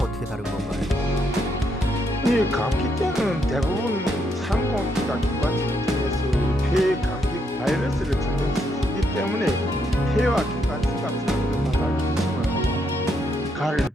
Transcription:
Already playing: tonewheel organ F3 G#3 C#4 G#4, tenor saxophone F4
0.00 upright bass A#1, grand piano C#4 F4 G#4 C#5, kick, closed hi-hat, tambourine
0.13 cross-stick
0.26 closed hi-hat, tambourine
0.44 upright bass G#1, grand piano C#4 F4 G#4 D#5, snare, clap, tambourine
0.58 snare
0.70 upright bass F1, snare, tambourine
0.81 snare
0.90 upright bass F#1, grand piano F#3 A#3 C#4 F4 G#4, string section C#4 F4 G#4, kick, crash, tambourine
1.16 string section A#3 C#4 F#4, ride, tambourine
1.34 upright bass F1, grand piano A#3 C#4 F4 F#4 G#4, snare, clap, ride, tambourine
1.60 grand piano A#3 C#4 F4 F#4 G#4, kick, ride, tambourine
1.81 upright bass G#1, grand piano F#3 A#3 C#4 F4 A#4, string section C#4 F4 A#4, kick, ride, tambourine
1.94 snare
2.06 string section C#4 F4 G#4, ride, tambourine
2.26 upright bass G#1, grand piano F#3 A#3 C#4 F4 G#4, snare, clap, ride, tambourine
2.51 upright bass D2, ride, tambourine
2.71 upright bass D#2, grand piano D#3 A#3 C#4 D#4 F#4 A#4, string section A#3 C#4 F#4, kick, ride, tambourine
2.97 string section A#3 C#4 F#4, ride, tambourine
3.16 upright bass C#2, grand piano A#3 C#4 D#4 F#4 C#5, snare, clap, ride, tambourine
3.42 grand piano A#3 C#4 D#4 F#4 A#4, kick, ride, tambourine
3.62 upright bass F#2, grand piano A#3 C#4 D#4 F#4 G#4, string section C#4 F#4 A#4, kick, ride, tambourine
3.75 snare
3.87 ride, tambourine
4.06 upright bass F2, grand piano A#3 C#4 D#4 F#4 G#4, snare, clap, ride, tambourine
4.31 ride, tambourine
4.43 snare
4.52 upright bass G#1, grand piano G#2 A#3 C4 D#4 F#4 G#4, string section C4 D#4 G#4, kick, ride, tambourine
4.77 string section A#3 C4 F#4, ride, tambourine
4.96 upright bass D#2, grand piano A#3 C4 D#4 F#4 G#4, snare, clap, ride, tambourine
5.22 grand piano A#3 C4 D#4 F#4 G#4, string section G#4, kick, ride, tambourine
5.42 upright bass A#1, grand piano A#3 C4 D#4 F#4 G#4, string section D#4 F#4 A#4, kick, ride, tambourine
5.56 snare
5.68 string section C4 D#4 G#4, ride, tambourine
5.88 upright bass C2, grand piano A#3 C4 D#4 F#4 G#4, snare, clap, ride, tambourine
6.13 upright bass C2, ride, tambourine
6.33 upright bass C#2, grand piano C#3 B3 C#4 D#4 F#4 G#4, string section B3 D#4 F#4, kick, ride, tambourine
6.59 string section B3 D#4 F#4, ride, tambourine
6.77 grand piano B3 C#4 D#4 F#4 A#4, snare, clap, ride, tambourine
7.02 grand piano B3 C#4 D#4 F#4 B4, kick, ride, tambourine
7.23 upright bass B1, grand piano B3 C#4 D#4 F#4 G#4, string section B3 D#4 G#4, kick, ride, tambourine
7.48 ride, tambourine
7.67 upright bass C#2, grand piano B3 C#4 D#4 F#4 A#4, snare, clap, ride, tambourine
7.92 upright bass F1, ride, tambourine
8.03 snare
8.12 upright bass F#1, tonewheel organ F#3 A#3 C#4 D#4 G#4, grand piano A#3 C#4 D#4 F#4 G#4, string section C#4 D#4 G#4, kick, ride, tambourine
8.37 string section A#3 D#4 F#4, ride, tambourine
8.56 upright bass G#1, grand piano A#3 C#4 D#4 F#4 G#4, snare, clap, ride, tambourine
8.79 string section G#4, kick, ride, tambourine
8.83 grand piano A#3 C#4 D#4 F#4 G#4
9.00 upright bass F#2, grand piano A#3 D#4, string section C#4 D#4 A#4, kick, ride, tambourine
9.04 grand piano C#4 F#4 A#4
9.15 snare
9.25 string section C#4 D#4 G#4, ride, tambourine
9.47 upright bass F2, grand piano A#3 C#4 D#4 F#4 G#4, snare, clap, ride, tambourine
9.68 string section G#3 B3 F4, ride
9.73 upright bass C2, tambourine
9.83 snare
9.93 upright bass C#2, grand piano C#3 B3 C#4 F4 G#4 B4, tonewheel organ F3 G#3 B3 C#4 G#4, kick, ride, tambourine
10.15 string section G#3 B3 F4, ride
10.19 tambourine
10.37 upright bass B1, grand piano B3 C#4 F4 G#4 C#5, snare, clap, ride, tambourine
10.63 grand piano B3 C#4 F4 G#4 A#4, kick, ride, tambourine
10.80 upright bass A#1, string section B3 F4 G#4, kick, tambourine
10.84 grand piano B3 C#4 F4 G#4 A#4, ride
10.96 snare
11.09 ride, tambourine
11.28 upright bass G#1, grand piano B3 C#4 F4 G#4 A#4, snare, clap, ride, tambourine
11.53 upright bass D2, ride, tambourine
11.64 snare
11.73 upright bass D#2, tonewheel organ C#3 D#3 A#3 C#4 F4, grand piano D#3 A#3 C#4 D#4 F#4 A#4, string section C#4 G#4, kick, ride, tambourine
11.79 tonewheel organ F#4
11.96 string section A#3 C#4 F#4, ride, tambourine
12.17 upright bass F#2, grand piano A#3 C#4 D#4 F#4 A#4, snare, clap, ride, tambourine
12.43 grand piano A#3 C#4 D#4 F#4 C#5, string section C#4 F#4 A#4, kick, ride, tambourine
12.64 upright bass F2, grand piano A#3 C#4 D#4 F#4 A#4, kick, ride, tambourine
12.88 string section A#4, ride, tambourine
13.08 upright bass D#2, grand piano A#3 C#4 D#4 F#4 G#4, string section C#4 G#4, snare, clap, ride, tambourine
13.33 ride, tambourine
13.44 snare
13.55 tonewheel organ D#3 G#3 B3 C#4 F4, string section B3 D#4 F#4
13.61 tonewheel organ F#4
13.78 upright bass C#2, grand piano C#3 B3 C#4 D#4 F#4 G#4, kick, snare, crash

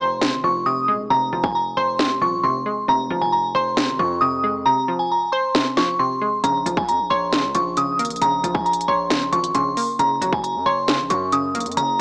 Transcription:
Already playing: synth pluck C3 F3
0.00 808-style bass F1, synth pluck C5, synth bell C6
0.21 synth pluck C3, snare
0.33 808-style bass G#1
0.44 808-style bass F1, synth pluck F3, synth bell C#6
0.66 synth pluck C3, synth bell D#6
0.88 808-style bass D#1, synth pluck G#3
0.99 808-style bass F1
1.10 808-style bass F1, synth pluck C3, synth bell A#5
1.33 808-style bass F1, synth pluck F3
1.43 synth bell G#5, kick
1.55 synth bell A#5
1.77 808-style bass F1, synth pluck C5, synth bell C6
1.99 synth pluck C3, snare
2.21 808-style bass D#1, synth pluck F3, synth bell C#6
2.43 808-style bass F1, synth pluck C3, synth bell C6
2.66 synth pluck G#3
2.88 808-style bass F1, synth pluck C3, synth bell A#5
3.10 808-style bass F1, synth pluck F3
3.21 808-style bass F1, synth bell G#5
3.32 synth bell A#5
3.55 808-style bass F1, synth pluck C5, synth bell C6
3.77 synth pluck C3, snare
3.88 808-style bass G#1
3.99 808-style bass F2, synth pluck F3, synth bell C#6
4.21 synth pluck C3, synth bell D#6
4.44 synth pluck G#3
4.66 synth pluck C3, synth bell A#5
4.88 synth pluck F3
4.99 synth bell G#5
5.12 synth bell A#5
5.32 synth pluck C5, synth bell C6
5.55 synth pluck C3, snare
5.77 synth pluck F3, synth bell C#6, snare
5.99 synth pluck C3, synth bell C6
6.22 synth pluck G#3
6.44 808-style bass A#1, synth pluck C#3, synth bell A#5, closed hi-hat
6.66 808-style bass A#1, synth pluck F3, closed hi-hat
6.77 synth bell G#5, kick
6.88 808-style bass F2, synth bell A#5, closed hi-hat
6.99 808-style bass A#1
7.10 808-style bass A#1, synth pluck C#5, synth bell C6
7.33 synth pluck C#3, snare, closed hi-hat
7.44 808-style bass C#2
7.55 808-style bass A#1, synth pluck F3, synth bell C#6, closed hi-hat
7.77 synth pluck C#3, synth bell D#6, closed hi-hat
7.99 808-style bass G#1, synth pluck A#3, closed hi-hat
8.05 closed hi-hat
8.10 808-style bass A#1, closed hi-hat
8.16 closed hi-hat
8.22 808-style bass A#1, synth pluck C#3, synth bell A#5, closed hi-hat
8.44 808-style bass A#1, synth pluck F3, closed hi-hat
8.54 synth bell G#5, kick
8.66 synth bell A#5, closed hi-hat
8.73 closed hi-hat
8.81 closed hi-hat
8.88 808-style bass A#1, synth pluck C#5, synth bell C6
9.10 synth pluck C#3, snare, closed hi-hat
9.32 808-style bass G#1, synth pluck F3, synth bell C#6, closed hi-hat
9.44 closed hi-hat
9.55 808-style bass A#1, synth pluck C#3, synth bell C6, closed hi-hat
9.77 synth pluck A#3, open hi-hat
9.99 808-style bass F#1, synth pluck C#3, synth bell A#5, closed hi-hat
10.21 808-style bass F#1, synth pluck F#3, closed hi-hat
10.33 synth bell G#5, kick
10.44 synth bell A#5, closed hi-hat
10.55 808-style bass F#2
10.66 808-style bass F#1, synth pluck C#5, synth bell C6
10.88 synth pluck C#3, snare, closed hi-hat
10.99 808-style bass A#1
11.10 808-style bass F#2, synth pluck F#3, synth bell C#6, closed hi-hat
11.32 synth pluck C#3, synth bell D#6, closed hi-hat
11.55 808-style bass A#1, synth pluck A#3, closed hi-hat
11.60 closed hi-hat
11.66 808-style bass F#2, closed hi-hat
11.72 closed hi-hat
11.77 808-style bass F#1, synth pluck C#3, synth bell A#5, closed hi-hat

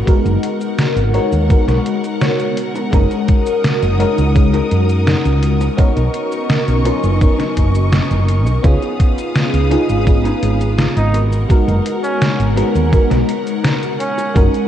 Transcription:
Already playing: clean electric guitar B3 F#4 A#4, string section A#4 F#5
0.06 fm electric piano G#3 B3 D#4 F#4 A#4, muted fretless electric bass stroke, kick, closed hi-hat, cabasa
0.25 fretless electric bass F#1, muted clean electric guitar stroke, closed hi-hat, cabasa
0.43 closed hi-hat
0.61 closed hi-hat, cabasa
0.79 snare, closed hi-hat, cabasa
0.96 fretless electric bass G#1, closed hi-hat, cabasa
1.13 fm electric piano G#3 B3 D#4 F#4 A#4, clean electric guitar B3 F#4 C#5, closed hi-hat
1.32 fretless electric bass D#2, closed hi-hat, cabasa
1.49 fm electric piano G#3 B3 D#4 F#4 A#4, kick, closed hi-hat, cabasa
1.68 fretless electric bass B1, clean electric guitar B3 F#4 A#4, snare, closed hi-hat, cabasa
1.86 closed hi-hat
2.04 closed hi-hat, cabasa
2.21 clean electric guitar B3 F#4 C#5, snare, closed hi-hat, cabasa
2.40 closed hi-hat, cabasa
2.57 closed hi-hat
2.75 muted clean electric guitar stroke, closed hi-hat, cabasa
2.91 fretless electric bass F#1, fm electric piano G#3 C#4 D#4 F#4 A#4, string section D#6, muted clean electric guitar stroke, kick, closed hi-hat, cabasa
3.11 muted clean electric guitar stroke, closed hi-hat, cabasa
3.28 kick, closed hi-hat
3.47 closed hi-hat, cabasa
3.64 snare, closed hi-hat, cabasa
3.82 fretless electric bass F#1, closed hi-hat, cabasa
3.99 fm electric piano G#3 C#4 D#4 F#4 A#4, clean electric guitar D#4 F#4 A#4, closed hi-hat
4.18 fretless electric bass C#2, closed hi-hat, cabasa
4.34 fm electric piano G#3 C#4 D#4 F#4 A#4, kick, closed hi-hat, cabasa
4.53 clean electric guitar D#4 F#4 A#4, closed hi-hat, cabasa
4.71 fretless electric bass F#2, closed hi-hat
4.89 closed hi-hat, cabasa
5.06 clean electric guitar D#4 F#4 A#4, snare, closed hi-hat, cabasa
5.25 fretless electric bass C#2, closed hi-hat, cabasa
5.42 closed hi-hat
5.61 muted clean electric guitar stroke, closed hi-hat, cabasa
5.77 fm electric piano B3 C#4 D#4 F#4 A#4, string section D#5 C#6, muted clean electric guitar stroke, muted fretless electric bass stroke, kick, closed hi-hat, cabasa
5.96 fretless electric bass B1, muted clean electric guitar stroke, closed hi-hat, cabasa
6.14 closed hi-hat
6.32 closed hi-hat, cabasa
6.50 snare, closed hi-hat, cabasa
6.68 fretless electric bass B1, closed hi-hat, cabasa
6.85 fm electric piano F#3 B3 C#4 D#4 A#4, clean electric guitar C#4 D#4 F4, closed hi-hat
7.04 fretless electric bass F#1, closed hi-hat, cabasa
7.20 fm electric piano F#3 B3 C#4 D#4 A#4, kick, closed hi-hat, cabasa
7.39 clean electric guitar C#4 D#4 A#4, snare, closed hi-hat, cabasa
7.57 fretless electric bass F#1, kick, closed hi-hat
7.75 closed hi-hat, cabasa
7.92 clean electric guitar C#4 D#4 F#4, snare, closed hi-hat, cabasa
8.11 fretless electric bass F#1, closed hi-hat, cabasa
8.29 closed hi-hat
8.46 fretless electric bass B1, muted clean electric guitar stroke, closed hi-hat, cabasa
8.63 fretless electric bass C#2, fm electric piano B3 C#4 D#4 F4 G#4, string section B4 F5 D#6, muted clean electric guitar stroke, kick, closed hi-hat, cabasa
8.82 muted clean electric guitar stroke, closed hi-hat, cabasa
9.00 kick, closed hi-hat
9.18 closed hi-hat, cabasa
9.36 snare, closed hi-hat, cabasa
9.54 fretless electric bass C#2, closed hi-hat, cabasa
9.71 fm electric piano B3 C#4 D#4 F4 G#4, clean electric guitar D#4 F4 B4, closed hi-hat
9.90 fretless electric bass G#1, closed hi-hat, cabasa
10.06 fm electric piano B3 C#4 D#4 F4 G#4, kick, closed hi-hat, cabasa
10.25 clean electric guitar D#4 F4 G#4, closed hi-hat, cabasa
10.43 fretless electric bass G#1, closed hi-hat
10.61 closed hi-hat, cabasa
10.78 clean electric guitar D#4 F4 G#4, snare, closed hi-hat, cabasa
10.97 fretless electric bass G#1, flugelhorn D#4, closed hi-hat, cabasa
11.14 clean electric guitar B3 F#4 A#4, string section A#4 F#5, closed hi-hat
11.33 closed hi-hat, cabasa
11.49 fm electric piano G#3 B3 D#4 F#4 A#4, muted fretless electric bass stroke, kick, closed hi-hat, cabasa
11.68 fretless electric bass F#1, muted clean electric guitar stroke, closed hi-hat, cabasa
11.86 closed hi-hat
12.04 flugelhorn C#4, closed hi-hat, cabasa
12.22 snare, closed hi-hat, cabasa
12.39 fretless electric bass G#1, closed hi-hat, cabasa
12.56 fm electric piano G#3 B3 D#4 F#4 A#4, clean electric guitar B3 F#4 A#4, closed hi-hat
12.75 fretless electric bass D#2, closed hi-hat, cabasa
12.91 fm electric piano G#3 B3 D#4 F#4 A#4, kick, closed hi-hat, cabasa
13.10 fretless electric bass B1, clean electric guitar B3 F#4 A#4, snare, closed hi-hat, cabasa
13.29 closed hi-hat
13.47 closed hi-hat, cabasa
13.64 clean electric guitar B3 F#4 A#4, snare, closed hi-hat, cabasa
13.83 closed hi-hat, cabasa
14.00 flugelhorn C#4, closed hi-hat
14.18 muted clean electric guitar stroke, closed hi-hat, cabasa
14.34 fretless electric bass F#1, fm electric piano G#3 C#4 D#4 F#4 A#4, string section A#4 D#6, muted clean electric guitar stroke, kick, closed hi-hat, cabasa
14.53 muted clean electric guitar stroke, closed hi-hat, cabasa

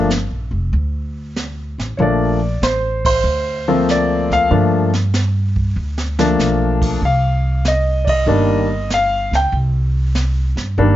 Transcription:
Already playing: upright bass G1
0.10 snare, hi-hat pedal
0.31 upright bass A#1
0.51 upright bass F1
0.73 upright bass D2, brush sweep, kick
1.36 snare, hi-hat pedal
1.78 upright bass A1, snare
1.97 upright bass A#1, grand piano F3 A3 A#3 D4 C#5, brush sweep, kick
2.02 grand piano D5
2.62 upright bass A1, grand piano C5, snare, hi-hat pedal
3.05 grand piano C5, kick, ride
3.24 upright bass D2, brush sweep
3.68 grand piano F3 A3 A#3 C4
3.89 grand piano D5, snare, hi-hat pedal
4.31 grand piano F5, kick, snare
4.51 upright bass G2, grand piano F3 A3 A#3 D4, brush sweep, kick
4.94 snare
5.14 snare, hi-hat pedal
5.56 kick
5.76 upright bass D2
5.98 snare
6.19 grand piano F3 A3 A#3 D4, snare
6.39 upright bass B1, snare, hi-hat pedal
6.82 kick, crash
7.02 upright bass C2, grand piano F5, brush sweep, kick
7.65 grand piano D#5, snare, hi-hat pedal
8.05 grand piano D5, kick, ride
8.09 grand piano D#5
8.26 upright bass G1, grand piano D#3 G3 A#3 D4, brush sweep
8.90 grand piano F5, snare, hi-hat pedal
9.31 upright bass C#2, snare
9.35 grand piano G5
9.52 upright bass C2, brush sweep, kick
10.15 snare, hi-hat pedal
10.56 upright bass G2, snare
10.78 upright bass G1, grand piano D#3 G3 A#3 D4, brush sweep, kick

